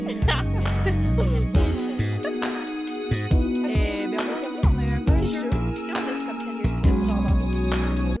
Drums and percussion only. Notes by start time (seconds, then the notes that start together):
0.22 kick
0.66 clap
1.55 kick, closed hi-hat, crash, tambourine
1.79 closed hi-hat, tambourine
1.99 closed hi-hat
2.23 closed hi-hat, tambourine
2.43 clap, closed hi-hat, tambourine
2.67 closed hi-hat, tambourine
2.87 closed hi-hat
3.11 closed hi-hat, tambourine
3.31 kick, closed hi-hat, tambourine
3.55 closed hi-hat, tambourine
3.75 kick, closed hi-hat
4.00 closed hi-hat, tambourine
4.19 clap, closed hi-hat, tambourine
4.44 closed hi-hat, tambourine
4.63 kick, closed hi-hat
4.88 tambourine
5.08 kick, closed hi-hat, tambourine
5.32 closed hi-hat, tambourine
5.52 closed hi-hat
5.76 closed hi-hat, tambourine
5.96 clap, closed hi-hat, tambourine
6.20 closed hi-hat, tambourine
6.40 closed hi-hat
6.65 closed hi-hat, tambourine
6.84 kick, closed hi-hat, tambourine
7.08 closed hi-hat, tambourine
7.28 kick, closed hi-hat
7.53 closed hi-hat, tambourine
7.72 clap, closed hi-hat, tambourine
7.96 closed hi-hat, tambourine